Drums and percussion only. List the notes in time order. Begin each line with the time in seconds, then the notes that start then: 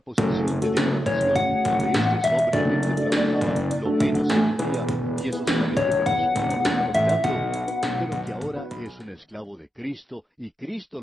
0.18 kick, closed hi-hat
0.48 closed hi-hat
0.62 closed hi-hat
0.77 snare, closed hi-hat
1.06 kick, closed hi-hat
1.21 closed hi-hat
1.36 kick, closed hi-hat
1.65 kick, closed hi-hat
1.80 closed hi-hat
1.94 snare, closed hi-hat
2.24 closed hi-hat
2.39 closed hi-hat
2.53 kick, closed hi-hat
2.83 closed hi-hat
2.97 closed hi-hat
3.12 snare, closed hi-hat
3.41 kick, closed hi-hat
3.56 closed hi-hat
3.71 closed hi-hat
4.00 kick, closed hi-hat
4.15 closed hi-hat
4.30 snare, closed hi-hat
4.59 closed hi-hat
4.74 closed hi-hat
4.89 kick, closed hi-hat
5.18 closed hi-hat
5.33 closed hi-hat
5.47 snare, closed hi-hat
5.77 kick, closed hi-hat
5.92 closed hi-hat
6.06 kick, closed hi-hat
6.36 kick, closed hi-hat
6.50 closed hi-hat
6.65 snare, closed hi-hat
6.94 closed hi-hat
7.09 closed hi-hat
7.24 kick, closed hi-hat
7.54 closed hi-hat
7.68 closed hi-hat
7.83 snare, closed hi-hat
8.12 kick, closed hi-hat
8.27 closed hi-hat
8.41 kick, closed hi-hat
8.71 kick, closed hi-hat
8.86 closed hi-hat
9.00 snare, closed hi-hat
9.30 closed hi-hat
9.45 closed hi-hat